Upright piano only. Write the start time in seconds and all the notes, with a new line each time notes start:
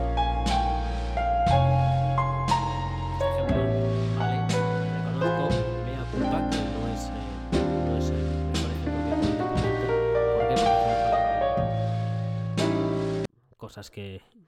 Already playing: A#3 C#4 F4 G#4 C#5 F5
0.17 G#5
0.51 G5
1.17 F5
1.51 C#5 F5 G#5
2.18 C6
2.51 A#5
3.20 C#5
3.43 B2 C#4
3.51 E5
3.55 G4 C#5
4.20 F#5
4.54 B4
5.21 F4 G#4 C5
6.13 G#3 C4
6.20 D4 G5
7.53 G3 C4 D4 F4
8.86 D4
9.11 D#4
9.20 D4 G4
9.40 F#4
9.64 G4
9.89 A#4
10.15 D5
10.40 F5
10.66 G5
10.89 F5
11.12 D#5
11.41 C#5
12.59 G3 C#4 D#4 E4